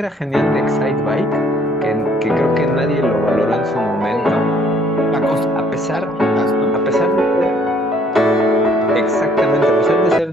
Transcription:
0.34 D2 A2 D4 E4 F#4 A4
1.07 D4 E4 F#4 A4
1.32 D4 E4 F#4 A4
1.81 C#5 F#5
2.05 E4 A4
2.29 E2 B2 B3 E4 G4 B4
3.02 B3 E4 G4 C#5
3.27 B3 E4 G4 D5
3.52 D5 G5
3.76 E5 A5
4.01 F#5 B5
4.25 A2 E3 C#4 E4 A4 C#5
4.97 C#4 E4 A4 C#5
5.22 C#4 E4 A4 C#5
6.20 A2 A3 C#4 F#4 A4 C#5
6.93 C#4 F#4 A4 C#5 B5
7.17 C#4 F#4 A4 B4 A5
7.42 F#5
7.67 F#5
7.92 E5
8.15 A2 E4 F#4 A4 D5
8.39 E4 F#4 A4 D5
8.64 E4 F#4 A4 E5
8.88 E4 F#4 A4 D5
9.12 E4 F#4 A4 D5
9.37 E4 F#4 A4 C#5
9.61 E4 F#4 A4 D5
9.86 E4 F#4 A4 D5
10.11 B2 E4 G4 B4 E5

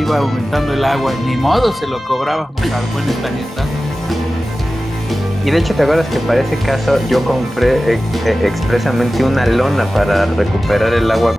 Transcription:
Already playing: A2 E3 A3 E5
0.05 A2, snare, open hi-hat
0.38 G2, open hi-hat
0.54 A1 A2 E3 A3 D5, kick, open hi-hat
0.87 C2 C5, open hi-hat
1.04 C2, snare, open hi-hat
1.37 E2, open hi-hat
1.56 kick, crash
2.55 A1 A2 E3 A3 C4 E4 A4 C5, kick, crash
2.89 A1 A2 E3 C4 E4 A4 C5, open hi-hat
3.07 C2 C3 G3 C4 E4 A4 C5, snare, open hi-hat
3.39 C4 E4 A4 C5, muted picked electric bass stroke, muted distorted electric guitar stroke, open hi-hat
3.55 D2 D3 A3 C4 D4 E4 A4 C5, kick, open hi-hat
3.89 A1 A2 E3 C4 E4 A4 C5, open hi-hat
4.07 E2 E3 B3 C4 E4 A4 D5, snare, open hi-hat
4.40 A1 A2 E3 C4 E4 A4 C5, open hi-hat
4.57 A1 A2 E3 A3 C4 E4 A4 C5, kick, open hi-hat
4.90 C4 E4 A4 C5, open hi-hat
5.06 G1 G2 D3 G3 D4 G4 D5, open hi-hat
5.10 G3, snare
5.40 G3 D4 G4 D5, open hi-hat
5.57 D2 D3 A3 D4 A4 D5, kick, open hi-hat
5.90 A3 D4 A4 D5, open hi-hat
6.07 A1 A2 E3 A3 C4 E4 A4 C5, open hi-hat
6.12 snare
6.40 C4 E4 A4 C5
6.45 open hi-hat
6.57 A2 C4 E4 A4 C5
6.61 A1 E3 A3, kick, crash
6.89 C4 E4 A4 C5
6.94 A1 A2 E3, open hi-hat
7.08 C2 C3 C4 E4 A4 C5, open hi-hat
7.12 G3 C4, snare
7.41 C4 E4 A4 D5, muted picked electric bass stroke, muted distorted electric guitar stroke
7.45 open hi-hat
7.58 D3 C4 E4 A4 B4
7.62 D2 A3 D4, kick, open hi-hat
7.91 A1 C4 E4 A4 C5
7.95 A2 E3, open hi-hat
8.09 E2 E3 B3 C4 E4 A4 C5, open hi-hat
8.14 E4, snare
8.42 A1 A2 E3 C4 E4 A4 C5, open hi-hat
8.58 A2 E3 C4 E4 A4 C5
8.62 A1 A3, kick, open hi-hat
8.91 C4 E4 A4 D5
8.96 open hi-hat
9.10 G1 G2 D3 G3 C4 E4 A4 C5, snare, open hi-hat
9.43 G2 G3 D4 G4 D5, kick, open hi-hat
9.64 open hi-hat
9.94 D2 D3 A3 C4 D4 E4 A4 C5, kick, open hi-hat
10.12 E2 E3 B3 E4, snare
10.44 A1 A2 E3 C4 E4 A4 C5, mid tom
10.48 A3
10.54 floor tom
10.61 A1 C4 E4 A4 C5 D5, kick, open hi-hat
10.93 A1 C4 E4 A4 C5, kick
10.97 open hi-hat
11.10 E2 C4 E4 A4 C5, open hi-hat
11.15 snare

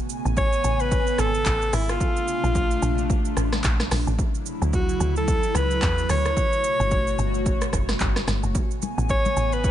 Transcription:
Already playing: C#3 B3 G#5
0.09 shaker
0.25 A1, shaker
0.37 C#5, kick, shaker
0.53 shaker
0.64 A1, shaker
0.80 B4, shaker
0.92 kick, shaker
1.07 shaker
1.18 G#1 A4, cross-stick, shaker
1.34 shaker
1.46 A1, kick, clap, shaker
1.62 shaker
1.73 G#1 E4, cross-stick, open hi-hat, shaker
1.89 F4, cross-stick, shaker
2.00 C3 A3 D4, kick, shaker
2.16 shaker
2.28 shaker
2.44 A#1, shaker
2.55 kick, shaker
2.71 shaker
2.82 A#1, shaker
2.98 shaker
3.10 kick, shaker
3.25 shaker
3.37 A1, cross-stick, shaker
3.53 cross-stick, snare, shaker
3.64 A#1, kick, clap, shaker
3.80 cross-stick, snare, shaker
3.91 A#1, cross-stick, snare, open hi-hat, shaker
4.07 A1, shaker
4.19 C#3 F#3 E4, kick, shaker
4.35 shaker
4.46 shaker
4.62 D2, shaker
4.73 F#4, kick, shaker
4.89 shaker
5.00 D2, shaker
5.16 A4, shaker
5.28 kick, shaker
5.43 shaker
5.55 C#2 B4, cross-stick, shaker
5.71 shaker
5.82 E2, kick, clap, shaker
5.98 shaker
6.09 D2 C#5, cross-stick, open hi-hat, shaker
6.25 cross-stick, shaker
6.37 B2 A3 F#4, kick, shaker
6.53 shaker
6.64 shaker
6.80 G1, shaker
6.91 kick, shaker
7.07 shaker
7.18 G1, shaker
7.34 shaker
7.46 kick, shaker
7.61 cross-stick, shaker
7.73 F#1, kick, cross-stick, shaker
7.89 cross-stick, snare, shaker
8.00 G1, kick, clap, shaker
8.16 cross-stick, snare, shaker
8.28 G1, cross-stick, snare, shaker
8.43 F#1, shaker
8.55 C#3 B3 G#5, kick, low conga, shaker
8.71 shaker
8.82 high conga, shaker
8.98 A1, shaker
9.09 C#5, kick, shaker
9.25 high conga, shaker
9.37 A1, shaker
9.52 B4, shaker
9.64 kick, shaker

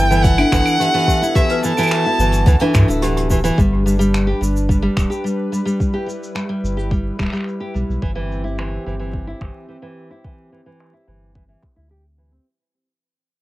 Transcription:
Already playing: G1 B3 E4 A4 G5
0.11 E3, shaker
0.23 F#5, kick, closed hi-hat, shaker
0.38 D4 E4, closed hi-hat, claves
0.52 G1 E3, finger snap, kick, shaker
0.66 closed hi-hat, claves, shaker
0.80 E3 G4, closed hi-hat, shaker
0.94 E3 G4, closed hi-hat
0.98 closed hi-hat
1.03 closed hi-hat
1.08 G4, kick, closed hi-hat, shaker
1.12 closed hi-hat
1.17 closed hi-hat
1.22 E4, closed hi-hat, shaker
1.35 E3 F#4 G4 E5, kick, closed hi-hat, shaker
1.49 B4, closed hi-hat
1.63 E3 A5, shaker
1.77 E3, closed hi-hat, claves, shaker
1.79 claves
1.82 claves, shaker
1.84 claves
1.86 claves, shaker
1.88 finger snap, closed hi-hat, claves
2.06 E4
2.19 G1 E3, shaker
2.32 closed hi-hat, shaker
2.46 D2 E3, kick, closed hi-hat, shaker
2.60 E3 D4, closed hi-hat
2.74 G2, finger snap, kick, shaker
2.88 D1 E4, closed hi-hat, shaker
3.02 E3 G4, closed hi-hat, shaker
3.17 G4, closed hi-hat
3.30 E3 G4, kick, shaker
3.44 E3, closed hi-hat, shaker
3.58 G1 G3 D4 B4, kick, shaker
3.86 G3, shaker
3.99 G3, shaker
4.14 finger snap, shaker
4.27 G4
4.41 G1 G3, shaker
4.57 shaker
4.69 G3, kick, shaker
4.82 G3
4.97 D1, finger snap, kick, shaker
5.10 G4, shaker
5.24 G3, shaker
5.52 G3, shaker
5.65 G3, shaker
5.79 E4, kick, shaker
5.94 G4
6.06 G3, shaker
6.24 shaker
6.35 G3, finger snap, shaker
6.49 G3
6.63 G1, shaker
6.77 G4, shaker
6.91 G3, kick, shaker
7.19 D1 G3, finger snap, kick, shaker
7.23 finger snap
7.26 finger snap
7.30 G3, finger snap
7.33 finger snap, shaker
7.37 finger snap
7.41 finger snap
7.44 finger snap, shaker
7.60 G4
7.74 B1 G3, shaker
7.89 B1, shaker
8.02 G1 E3 C4 G4, kick, shaker
8.15 E3
8.32 shaker
8.44 E4, shaker
8.58 E3, finger snap, shaker
8.86 G1 E3, shaker
8.99 E3, shaker
9.13 kick, shaker
9.27 E4
9.41 G1 E3, finger snap, kick, shaker
9.57 shaker
9.69 E3, shaker
9.82 E3
9.99 shaker
10.11 E4
10.24 E3, kick
10.52 E3
10.66 E3
10.80 finger snap
10.93 E4
11.07 G1 E3
11.35 E3, kick
11.49 E3
11.63 finger snap, kick
11.76 D2 E4
11.91 G4
12.18 E3
12.32 C4

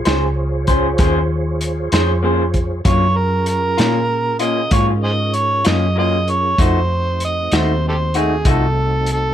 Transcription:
Already playing: F4 G#4 C5 C#5
0.05 C#2 C#4 G#4 C5, snare, closed hi-hat
0.67 C#4 G#4 C5, kick, closed hi-hat
0.98 D#2 A#3 C#4 G#4 C5, kick, snare, closed hi-hat
1.61 closed hi-hat
1.92 F2 C#4 G#4 C5, snare, closed hi-hat
2.23 A#3 C#4 G#4 C5
2.54 kick, closed hi-hat
2.85 F#2 F#3 A#3 C#4 D4 F4 F#4 A4 B4 C#5, kick, closed hi-hat
3.16 C#4 F4 G#4 A#4
3.46 A#4, closed hi-hat
3.78 A#2 A#3 C#4 F4, snare, closed hi-hat
4.39 A#3 C#4 F4 D#5, closed hi-hat
4.71 G#2 F#3 A#3 C#4 F4 C#5, kick, closed hi-hat
5.04 G#4 C5 D#5
5.34 C#5, closed hi-hat
5.65 F#2 A#3 C#4 F4 D#5, snare, closed hi-hat
5.96 F#3 A#3 C#4 F4 D#5
6.28 C#5, closed hi-hat
6.58 F2 F3 A3 C4 D#4 F#4 C5, kick, closed hi-hat
7.20 closed hi-hat
7.25 D#5
7.52 D#2 A3 D#4 F#4, snare, closed hi-hat
7.56 C5
7.89 G4 A4 C5
8.14 A3 D#4 F#4 G#4, closed hi-hat
8.45 C2 F3 A3 D#4 F#4, kick, closed hi-hat
8.51 A4
9.06 closed hi-hat
9.12 A4

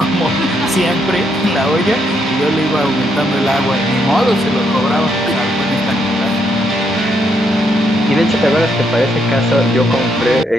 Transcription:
Already playing: G3 C4 D#4 G4
0.24 G3 C4 D#4 G4
0.51 G3 C4 D#4 G4
1.85 G3 C4 D#4 G4
2.12 G3 C4 D#4 G4
3.46 G3 C4 D#4 G4
3.73 G3 A#3 D4 G4
5.08 G3 A#3 D4 G4
5.34 G3 A#3 D4 G4
6.69 G3 A#3 D4 G4
6.95 G3 A3 D4 F#4
8.31 G3 A3 D4 F#4
8.56 A#2 F3 A#3 D4 F4
9.91 A#2 F3 A#3 D4 F4
10.17 D#3 A#3 D#4 G4

